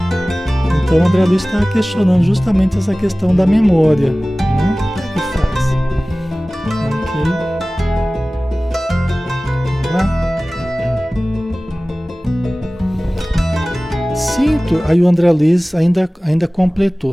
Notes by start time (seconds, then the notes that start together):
Already playing: F2 F3
0.11 C4 F4 G4 A4 B4
0.28 F2 C4 F4 A4 C5
0.45 C2 C3 A4 D5
0.64 C4 F4 A4
0.70 C5
0.82 C4 F4 A4
0.86 G4 B4
1.00 G2 G3 G4
1.05 C5
1.19 C4 D4 G4 B4
1.25 D5
1.38 G2 C4 D4 G4 A4
1.44 C5
1.58 G2 G3 G4
1.62 B4
1.77 D4 G4 B4
1.94 D4 G4 B4
2.14 C2 C3
2.35 E4 G4 C5
2.53 C2 E4 G4 C5
2.72 G2 G3
2.92 E4 G4 C5
3.10 E4 G4 C5
3.28 D2 D3
3.46 D4 F#4 A4
3.64 D2 D4 F#4 A4
3.84 A1 A3
4.03 D4 F#4 A4
4.22 D4 F#4 A4
4.39 G1 G3 D4 G4
4.58 D4 G4 B4 C5
4.76 G1 D4 G4 A4 C5
4.95 G1 G3 B4 D5
5.15 D4 G4 A4 B4 C5
5.29 C5 E5
5.34 D4 G4 B4 D5
5.52 C2 C3 G4 C5
5.71 C4 E4 G4
5.90 C2 C4 E4 G4
6.08 E2 E3
6.31 D4 E4 G#4
6.48 D4 E4 G#4 B4
6.53 D5
6.64 A1 A3 C5
6.71 E5
6.83 E4 A4 C5
6.91 C5
7.02 E2 E4 A4 C5
7.06 A4 C5
7.20 E2 E3
7.25 E4 B4
7.39 E4 A4 C5
7.60 E4 F4 A4 C5
7.77 E1 E3 E4 G#4
7.96 E4 G#4 B4
8.14 B1 E4 G#4 B4
8.33 B1 B2
8.51 E4 G#4 B4
8.70 E4 G#4 B4 C5 E5
8.89 F1 F3 C5 F5
9.08 F4 A4 C5
9.26 C2 F4 A4 C5
9.44 C2 C3 F4 B4
9.64 F4 A4 C5
9.83 F4 G#4 A4 B4 C5
9.99 E1 E3 B4 E5
10.22 E4 G#4 B4
10.37 B1 E4 G#4 B4 D5
10.47 D5 F5
10.52 B1 B4 E5
10.60 B2
10.78 E4 G#4 B4
10.96 E4 G#4 B4
11.11 A1 A3
11.34 E4 A4 C5
11.50 E2 E4 A4 C5
11.68 E2 E3
11.89 E4 A4 C5
12.08 E4 A4 C5
12.24 B1 B3
12.44 A4 B4 D#5
12.61 F#2 A4 B4 D#5
12.79 F#2 F#3
12.98 A4 B4 D#5
13.15 A4 B4 D#5
13.20 D#5
13.33 E2 E3 B4
13.38 E5
13.52 D4 E4 G#4 A4 C5
13.63 G#4 B4
13.70 B1 D4 E4 F4 G#4
13.75 A4
13.90 B1 B2 E4 G#4
14.09 D4 E4 G#4
14.27 D4 E4 G#4 B4
14.43 A1 A3 E4 A4
14.51 F4 A4
14.57 F4 A4
14.65 F4 A4 B4 C5
14.74 F4 A4
14.80 E2 F4 A4
14.84 A4 B4 C5
14.89 F4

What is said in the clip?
Então, André Luiz está questionando justamente essa questão da memória, né? Como é que faz? Ok. Vamos lá? Sinto, aí o André Luiz ainda, ainda completou.